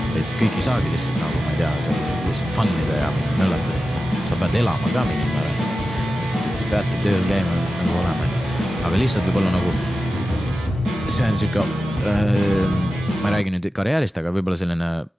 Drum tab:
CC |x---x---x---x-x-|x---x---x---x---|x---x---x---x---|x---x---x---x---|
HH |----------------|----------------|----------------|----------------|
SD |----o-------o---|----o-------o---|----o-------o---|----o-------o---|
T2 |----------------|----------------|----------------|----------------|
FT |----------------|----------------|----------------|----------------|
BD |o-----o-o-----o-|------o-o-----o-|o-----o-o-----o-|o-----o-o-----o-|

CC |x---x---x---x---|x---x---x---x---|x---x-----------|----------------|
HH |----------------|----------------|----------------|o---o---o---o---|
SD |----o-------o---|----o-------o---|----o---o-------|----o-------o---|
T2 |----------------|----------------|------------o---|----------------|
FT |----------------|----------------|--------------o-|----------------|
BD |o-----o-o-----o-|------o-o-----o-|o-----o-o-------|o-o---ooo-------|

CC |----------------|
HH |o---o---o---o---|
SD |----o-------o---|
T2 |----------------|
FT |----------------|
BD |o-o---ooo-------|